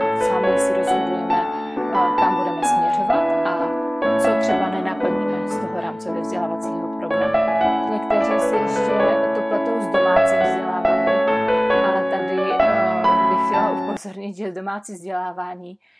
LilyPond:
\new Staff \with { instrumentName = "Grand piano" } { \time 3/4 \key a \major \tempo 4 = 131 << { a'8 b'8 cis''4 fis''4 | a''4. b''8 a''4 | gis''4 e''4 r4 | cis''8 e''8 fis''4 b'4 |
a'2~ a'8 r8 | cis''16 d''16 e''16 gis''16 fis''4 e''16 d''16 cis''16 b'16 | a'8 b'16 d''16 cis''2 | cis''8 e''8 fis''4 e''8 cis''8 |
a'8 b'8 cis''4. d''16 fis''16 | \key fis \dorian e''4 b''4 a''4 | } \\ { a,4 <a cis' fis'>4 <a cis' fis'>4 | d,4 <b d' fis'>4 <b d' fis'>4 | e,4 <b d' e'>4 <b d' e'>4 | <a, a cis' e'>4 <fis, a d' fis'>4 <e, gis d' fis'>4 |
a,4 <a cis' e'>4 <a cis' e'>4 | a,4 <a cis' e'>4 <a cis' e'>4 | cis,4 <a cis' e'>4 <a cis' e'>4 | fis,4 <a cis' fis'>4 <a cis' fis'>4 |
a,4 <fis cis' fis'>4 <fis cis' fis'>4 | a,4 <fis cis' fis'>4 <fis cis' fis'>4 | } >> }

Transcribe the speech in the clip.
Sami si rozhodujeme, eh, kam budeme směřovat a co třeba nenaplníme z toho rámcového vzdělávacího programu. Někteří si ještě to pletou s domácím vzděláváním, ale tady uh, bych chtěla upozornit, že domácí vzdělávání